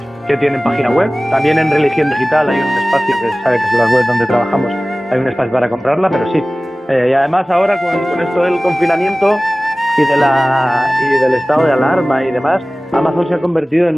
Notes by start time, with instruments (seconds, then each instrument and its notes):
Already playing: grand piano A#2 A#3 C#4 G4 C5
0.21 flute F5
0.65 grand piano A#2 A#3 C#4 G4 C#5
0.88 grand piano A#2 A#3 C#4 G4 A4
1.12 flute G5
2.03 flute A5
2.47 grand piano G3 D4 F4 G4 A#4, flute A#5
3.32 flute G#5
3.39 flute A5
4.29 grand piano G3 D4 F4 A4 C5, flute F5
4.51 grand piano G3 D4 F4 A4 A#4
6.11 grand piano F3 C4 E4 G4 A4
7.49 flute F5
7.92 grand piano F3 C4 E4 G4 C5
8.15 grand piano F3 C4 E4 G4 A4
8.39 flute G5
9.31 flute A5
9.76 flute A#5
10.19 grand piano C3 C4 D4 E4 A#4
10.27 grand piano F4
10.67 flute A5
11.56 grand piano C3 C4 D4 F4 A#4, flute F5
11.79 grand piano C3 C4 D4 F4 A#4
12.92 grand piano F3 C#4 D#4 G#4 A4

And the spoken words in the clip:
que tienen página web. También en Religión Digital hay un espacio que sabe que es la web donde trabajamos, hay un espacio para comprarla, pero sí. Eh, y además ahora con, con esto del confinamiento y de la y del estado de alarma y demás, Amazon se ha convertido en